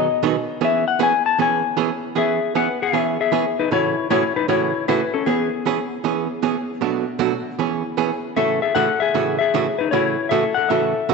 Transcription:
Already playing: D#5
0.23 B2 D#3 F#3 B3 D#4 G#4
0.61 E3 B3 C#4 G#4 E5
0.88 F#5
0.99 E3 B3 C#4 G#4 G#5
1.26 A5
1.39 E3 B3 C#4 G#4 G#5
1.77 E3 B3 C#4 G#4
2.15 E3 B3 C#4 G#4 E5
2.55 E3 B3 C#4 G#4 B4 F#5
2.82 G#4 E5
2.93 E3 B3 C#4 G#4
3.21 G#4 E5
3.32 E3 B3 C#4 G#4
3.59 D#4 B4
3.71 A2 C#3 E3 A3 C#4 E4 F#4 C#5
4.10 A2 C#3 E3 A3 C#4 E4 F#4 C#5
4.36 D#4 B4
4.49 A2 C#3 E3 A3 C#4 E4 F#4 C#5
4.88 A2 C#3 E3 A3 C#4 E4 F#4 B4
5.14 C#4 A4
5.26 E3 B3 C#4 G#4
5.66 E3 B3 C#4 G#4
6.04 E3 B3 C#4 G#4
6.42 E3 B3 C#4 G#4
6.81 B2 F#3 A3 D4 F#4
7.19 B2 F#3 A3 D4 F#4
7.59 E3 B3 C#4 G#4
7.97 E3 B3 C#4 G#4
8.36 A2 C#3 E3 A3 C#4 F#4 A4 E5
8.62 G#4 E5
8.75 A2 C#3 E3 A3 C#4 F#4 A4 F#5
9.00 G#4 E5
9.14 A2 C#3 E3 A3 C#4 F#4
9.39 G#4 E5
9.54 A2 C#3 E3 A3 C#4 F#4
9.79 D#4 B4
9.91 A2 C#3 E3 A3 C#4 E4 F#4 C#5
10.29 A2 C#3 E3 A3 C#4 F#4 A4 E5
10.54 A4 F#5
10.69 A2 C#3 E3 A3 C#4 F#4 A4 E5
11.09 A2 C#3 E3 A3 C#4 F#4

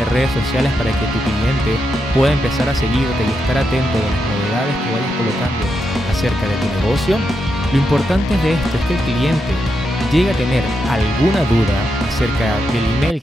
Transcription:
Already playing: B2 F#3
0.07 C#2 C#3 G#3 C#4 F4 G#4 G#5, kick
0.25 C#2 C#3 G#3 C#4 F4 G#4 G#5, kick, crash
0.43 C#2 C#3 G#3 C#4 F4
0.59 C#2 C#3 G#3 C#4 F4, snare, crash
0.74 C#2 C#3 G#3 C#4 F4 F5, kick
0.93 C#2 C#3 G#3 C#4 F4, kick, crash
1.09 C#3 G#3 C#4 F4 F5
1.25 C#2 C#3 G#3 C#4 D#4 F4 D#5, snare, crash
1.43 C#2 C#3 G#3 C#4 F4 F5, kick
1.59 C#2 C#3 G#3 C#4 F4 C#5, kick, crash
1.77 C#2 C#3 G#3 C#4 F4
1.93 C#2 C#3 G#3 C#4 F4, snare, crash
2.10 C#2 C#3 G#3 C#4 F4, kick
2.26 C#2 C#3 G#3 C#4 F4, kick, crash
2.45 C#3 G#3 C#4 F4
2.60 C#2 C#3 G#3 C#4 F4, snare, crash
2.77 C#2 C#3 G#3 C#4 F4, kick
2.94 E1 E2 B2 E3 G#3 B3 E4 B4, kick, crash
3.12 E1 E2 B2 E3 G#3 B3 D#4 E4 D#5
3.27 E1 E2 B2 E3 G#3 B3 E4, snare, crash
3.44 E1 E2 B2 E3 G#3 B3 E4 E5, kick
3.60 E1 E2 B2 E3 G#3 B3 E4 E5, kick, crash
3.77 E2 B2 E3 G#3 B3 E4
3.94 E1 E2 B2 E3 G#3 B3 E4, snare, crash
4.09 F1 B3 D#4 E4 D#5, kick
4.13 E2 B2 E3 G#3
4.27 F#2 C#3 F#3 A#3 C#4 C#5
4.43 F#2 C#3 F#3 A#3 C#4 F#4
4.60 F#2 C#3 F#3 A#3 C#4
4.79 F#2 C#3 F#3 A#3 C#4
4.95 F#2 C#3 F#3 A#3 C#4
5.11 F#2 C#3 F#3 A#3 C#4
5.29 F#2 C#3 F#3 A#3 C#4, snare
5.45 F#2 C#3 F#3 A#3 C#4, floor tom
5.61 F#1 F#2 C#3 F#3 A#3 C#4 A#4, kick, crash
5.78 F#1 F#2 C#3 F#3 A#3 C#4 C#5
5.95 F#1 F#2 C#3 F#3 A#3 C#4, snare, crash
6.12 F#1 F#2 C#3 F#3 A#3 C#4 D#4 D#5, kick
6.29 F#1 F#2 C#3 F#3 A#3 C#4 D#4 D#5, kick, crash
6.46 F#2 C#3 F#3 A#3 C#4
6.62 F#1 F#2 C#3 F#3 A#3 C#4, snare, crash
6.79 F#1 F#2 C#3 F#3 A#3 C#4 C#5, kick
6.95 F#1 F#2 C#3 F#3 A#3 C#4, kick, crash
6.99 C#5
7.12 F#1 F#2 C#3 F#3 A#3 C#4
7.17 A#4
7.29 F#1 F#2 C#3 F#3 A#3 C#4, snare, crash
7.47 F#1 F#2 C#3 F#3 A#3 C#4, kick
7.63 F#1 F#2 C#3 F#3 A#3 C#4, kick, crash
7.81 F#2 C#3 F#3 A#3 C#4
7.97 F#1 F#2 C#3 F#3 A#3 C#4, snare, crash
8.14 B1 B2 F#3 B3 D#4, kick
8.31 B1 B2 F#3 B3 D#4 B4, kick, crash
8.48 B1 B2 F#3 B3 C#4 D#4 C#5
8.65 B1 B2 F#3 B3 D#4, snare, crash
8.81 B1 B2 F#3 B3 D#4 D#5, kick
8.98 B1 B2 F#3 B3 D#4 D#5, kick, crash
9.15 B2 F#3 B3 D#4
9.32 B1 B2 F#3 B3 D#4, snare, crash
9.49 B1 B2 F#3 B3 C#4 D#4 C#5, kick
9.66 B1 B2 F#3 B3 C#4 D#4 C#5, kick, crash
9.83 B1 B2 F#3 B3 D#4 B4
10.00 B1 B2 F#3 B3 D#4, snare, crash
10.17 B1 B2 F#3 B3 D#4, kick
10.34 B1 B2 F#3 B3 D#4, kick, crash
10.51 B2 F#3 B3 D#4
10.66 B1 B2 F#3 B3 D#4, snare
10.84 C#2 C#3 G#3 C#4 F4 G#4 G#5, snare
11.00 C#2 C#3 G#3 C#4 F4 G#4 G#5, kick, crash
11.18 C#2 C#3 G#3 C#4 F4
11.34 C#2 C#3 G#3 C#4 F4, snare, crash
11.51 C#2 C#3 G#3 C#4 F4 F5, kick
11.68 C#2 C#3 G#3 C#4 F4, kick, crash
11.85 C#3 G#3 C#4 F4 F5
12.01 C#2 C#3 G#3 C#4 D#4 F4 D#5, snare, crash
12.18 C#2 C#3 G#3 C#4 F4 F5, kick
12.35 C#2 C#3 G#3 C#4 F4 C#5, kick, crash
12.53 C#2 C#3 G#3 C#4 F4
12.69 C#2 C#3 G#3 C#4 F4, snare, crash
12.85 C#2 C#3 G#3 C#4 F4, kick
13.02 C#2 C#3 G#3 C#4 F4, kick, crash

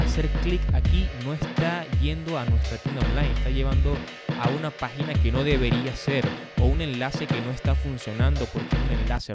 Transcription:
Already playing: A#1
0.14 G1, ride
0.35 snare
0.49 ride
0.69 kick
0.85 G1, kick, ride
1.21 ride
1.42 snare
1.56 snare, ride
1.93 kick, ride
2.28 ride
2.48 kick
2.64 open hi-hat
2.85 snare
3.00 G1, snare, ride
3.21 snare
3.36 ride
3.72 G1, kick, ride
3.93 snare
4.07 ride
4.29 snare
4.43 snare, ride
4.79 ride
5.00 snare
5.15 kick, ride
5.35 snare
5.50 F1, snare, ride
5.71 snare
5.87 ride
6.07 snare
6.22 snare, ride
6.57 G1, kick, ride
6.94 ride
7.14 snare
7.29 snare, ride
7.65 kick, ride
8.01 ride
8.20 kick
8.36 open hi-hat
8.57 snare
8.71 G1, snare, ride
8.92 snare
9.07 ride

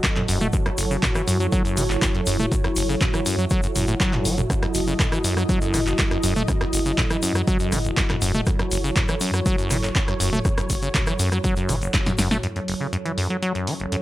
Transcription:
Already playing: F#3 E4 F#4 A4 D#5
0.04 F#2, kick, clap, closed hi-hat, shaker
0.16 F#2, clap, closed hi-hat, mid tom
0.28 E1 F#2, open hi-hat, shaker
0.40 A3, closed hi-hat, mid tom, shaker
0.53 F#2 C#5, kick, closed hi-hat, shaker
0.66 F#2, cross-stick, closed hi-hat
0.78 F#1, open hi-hat, shaker
0.91 C#3, shaker
1.03 F#2, kick, clap, closed hi-hat, mid tom, shaker
1.15 E3, cross-stick, closed hi-hat, shaker
1.28 F#2, open hi-hat, shaker
1.40 F#3, closed hi-hat, shaker
1.52 F#3, kick, closed hi-hat, shaker
1.65 F#2, closed hi-hat, shaker
1.77 F#1 F#3, mid tom, open hi-hat, shaker
1.90 F#1, clap, closed hi-hat, shaker
2.02 F#2, kick, clap, closed hi-hat, shaker
2.15 F#2, closed hi-hat
2.26 E1 F#2, open hi-hat, shaker
2.39 A3, mid tom, shaker
2.52 F#2, kick, closed hi-hat, shaker
2.64 F#2, cross-stick, closed hi-hat
2.76 F#1, open hi-hat, shaker
2.89 C#3, shaker
3.01 F#2, kick, clap, closed hi-hat, mid tom, shaker
3.14 E3, cross-stick, closed hi-hat, shaker
3.26 F#2, open hi-hat, shaker
3.39 F#3, closed hi-hat, shaker
3.50 F#3, kick, closed hi-hat, shaker
3.63 F#2, closed hi-hat, shaker
3.76 F#1 F#2, mid tom, open hi-hat, shaker
3.87 A2, closed hi-hat, shaker
4.00 F#3, kick, clap, closed hi-hat, shaker
4.13 F#2, clap, closed hi-hat, mid tom
4.25 F#1 F#3, open hi-hat, shaker
4.38 F#2, closed hi-hat, mid tom, shaker
4.50 F#2 D#5, kick, cross-stick, closed hi-hat, shaker
4.63 F#2, cross-stick, closed hi-hat
4.74 F#1, open hi-hat, shaker
4.87 C#3, shaker
5.00 F#2, kick, cross-stick, clap, closed hi-hat, mid tom, shaker
5.12 E3, cross-stick, closed hi-hat, shaker
5.24 F#2, open hi-hat, shaker
5.37 F#3, cross-stick, closed hi-hat, shaker
5.49 F#3, kick, closed hi-hat, shaker
5.61 F#2, closed hi-hat, shaker
5.74 F#1 F#3, cross-stick, mid tom, open hi-hat, shaker
5.86 F#1, clap, closed hi-hat, shaker
5.98 F#2, kick, clap, closed hi-hat, shaker
6.11 F#2, cross-stick, closed hi-hat
6.23 E1 F#2, open hi-hat, shaker
6.36 A3, closed hi-hat, mid tom, shaker
6.48 F#2, kick, cross-stick, closed hi-hat, shaker
6.61 F#2, cross-stick, closed hi-hat
6.73 F#1, open hi-hat, shaker
6.86 C#3, shaker
6.98 F#2, kick, cross-stick, clap, closed hi-hat, mid tom, shaker
7.10 E3, cross-stick, closed hi-hat, shaker
7.22 F#2, open hi-hat, shaker
7.35 F#3, cross-stick, closed hi-hat, shaker
7.47 F#3, kick, closed hi-hat, shaker
7.59 F#2, closed hi-hat, shaker
7.72 F#1 F#3, cross-stick, mid tom, open hi-hat, shaker
7.85 F#1, closed hi-hat, shaker
7.97 F#2, kick, clap, closed hi-hat, shaker
8.10 F#2, cross-stick, clap, closed hi-hat, mid tom
8.21 E1 F#2, open hi-hat, shaker
8.34 A3, mid tom, shaker
8.46 F#2 C#5, kick, cross-stick, closed hi-hat, shaker
8.59 F#2, cross-stick, closed hi-hat
8.71 F#1, open hi-hat, shaker
8.84 C#3, shaker
8.96 F#2, kick, cross-stick, clap, closed hi-hat, mid tom, shaker
9.08 E3, cross-stick, closed hi-hat, shaker
9.20 F#2, open hi-hat, shaker
9.34 F#3, cross-stick, shaker
9.46 F#3, kick, closed hi-hat, shaker
9.58 F#2, closed hi-hat, shaker
9.70 F#1 F#3, cross-stick, mid tom, open hi-hat, shaker
9.83 F#1, clap, closed hi-hat, shaker
9.95 F#2, kick, clap, closed hi-hat, shaker
10.08 F#2, cross-stick, closed hi-hat
10.20 E1 F#2, open hi-hat, shaker
10.33 A3, closed hi-hat, mid tom, shaker
10.45 F#2, kick, cross-stick, closed hi-hat, shaker
10.58 F#2, cross-stick, closed hi-hat, shaker
10.70 F#1, kick, open hi-hat, shaker
10.82 C#3, closed hi-hat, shaker
10.95 F#2, kick, cross-stick, clap, closed hi-hat, mid tom, shaker
11.07 E3, cross-stick, closed hi-hat, shaker
11.19 F#2, open hi-hat, shaker
11.32 F#3, cross-stick, closed hi-hat, shaker
11.44 F#3, kick, closed hi-hat, shaker
11.56 F#2, closed hi-hat, shaker
11.69 F#1 F#3, cross-stick, mid tom, open hi-hat, shaker
11.81 F#1, closed hi-hat, shaker
11.94 F#2, kick, snare, clap, closed hi-hat, shaker
12.06 F#2, snare, closed hi-hat, mid tom, shaker
12.18 F#1 F#2, snare, open hi-hat, shaker
12.31 A3, snare, mid tom, shaker
12.43 F#2 F#3 C#4 A4 C#5, closed hi-hat
12.56 F#2 A4, closed hi-hat
12.68 F#1 F#5, open hi-hat
12.81 C#3
12.93 F#2, closed hi-hat
13.05 E3, closed hi-hat
13.18 F#2, open hi-hat
13.27 F#3 A5, closed hi-hat
13.42 F#3, closed hi-hat
13.55 F#2, closed hi-hat
13.67 F#3, open hi-hat
13.80 F#1, closed hi-hat
13.92 F#2, closed hi-hat

